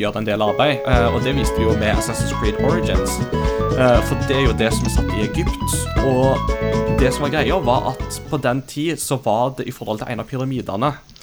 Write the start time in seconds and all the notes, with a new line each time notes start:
0.46 G#4 C#5
0.93 E2 G#3 C#4 G#4 B4, kick, closed hi-hat, shekere
0.97 B4
1.06 E5, cross-stick, low agogo
1.18 B3 B4, closed hi-hat, high conga, shekere
1.32 C#2 A3 G#5, closed hi-hat
1.36 A4 C#5
1.43 C#4, kick, cross-stick, closed hi-hat, low agogo, shekere
1.57 E2 B5, high conga
1.68 D#4 B4 D#5, closed hi-hat, low conga, shekere
1.74 B3
1.82 C#5 E5, closed hi-hat
1.86 C#4 E5
1.93 A1 C#5, kick, cross-stick, closed hi-hat, high conga, low agogo, shekere
1.97 E4
2.07 A5, low conga
2.18 A1 C#4 C#5, closed hi-hat, shekere
2.31 C#6, cross-stick, closed hi-hat, low agogo, shekere
2.43 A4, kick, closed hi-hat, shekere
2.48 A3 C#5
2.59 A1 A3 E5
2.69 A3, cross-stick, closed hi-hat, low conga, low agogo, shekere
2.82 A1 A5, closed hi-hat, high conga
2.94 B1 C#4 F#4 B4 D#5, kick, closed hi-hat, shekere
3.01 F#3
3.08 F#5, cross-stick, low agogo
3.19 B3 D#5, closed hi-hat, high conga, shekere
3.32 D#2 A4 C#5 B5, closed hi-hat
3.40 A3
3.44 C#4, kick, cross-stick, closed hi-hat, low agogo, shekere
3.58 G#1 D6, high conga
3.69 D#4 B4 D#5, closed hi-hat, low conga, shekere
3.78 B3
3.83 C#5 F#5, closed hi-hat
3.90 C#4
3.95 F#1 E4 C#5, kick, cross-stick, closed hi-hat, high conga, low agogo, shekere
4.10 A5, low conga
4.20 C#4 C#5, closed hi-hat, shekere
4.33 C#6, cross-stick, closed hi-hat, low agogo, shekere
4.45 D#2, kick, closed hi-hat, shekere
4.59 A3 F#5
4.70 B1 A3, cross-stick, closed hi-hat, low conga, low agogo, shekere
4.83 A5, closed hi-hat, high conga
4.95 E1 C#4 B4, kick, closed hi-hat, shekere
5.09 E5, cross-stick, low agogo
5.21 B3 B4, closed hi-hat, high conga, shekere
5.35 C#2 G#5, closed hi-hat
5.47 C#4, kick, cross-stick, closed hi-hat, low agogo, shekere
5.60 E1 B5, high conga
5.72 D#4 B4, closed hi-hat, low conga, shekere
5.85 E5, closed hi-hat
5.96 A1 E4 C#5, kick, cross-stick, closed hi-hat, high conga, low agogo, shekere
6.11 A5, low conga
6.23 A1 C#4 C#5, closed hi-hat, shekere
6.36 C#6, cross-stick, closed hi-hat, low agogo, shekere
6.48 A3 A4 C#5, kick, closed hi-hat, shekere
6.61 A1 A3 E5
6.72 A3, cross-stick, closed hi-hat, low conga, low agogo, shekere
6.86 A1 A5, closed hi-hat, high conga
6.98 B1 C#4 B4, kick, closed hi-hat, shekere
7.02 F#3 F#4 B4
7.11 D#5, cross-stick, low agogo
7.24 B3 B4, closed hi-hat, high conga, shekere
7.37 D#2 G#4 B4 F#5, closed hi-hat
7.42 F#3
7.48 muted nylon-string guitar stroke, kick, cross-stick, closed hi-hat, low agogo, shekere
7.63 G#1 B5, high conga
7.74 D#4 B4, closed hi-hat, low conga, shekere
7.88 D#5, closed hi-hat, shekere
8.00 F#1 A4, muted nylon-string guitar stroke, kick, cross-stick, closed hi-hat, high conga, low agogo, shekere
8.15 F#5, low conga
8.25 C#4 A4, closed hi-hat, shekere
8.38 A5, cross-stick, closed hi-hat, low agogo
8.50 B1, kick, closed hi-hat, shekere
8.64 B3 D#5, high conga
8.75 B2 B3, cross-stick, closed hi-hat, low conga, low agogo, shekere
8.88 F#5, closed hi-hat, high conga, shekere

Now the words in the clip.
gjør en del arbeid, eh, og det viste de jo med Assassin's Creed Origins. Eh, for det er jo det som er satt i Egypt. Og det som var greia, var at på den tid så var det i forhold til en av pyramidene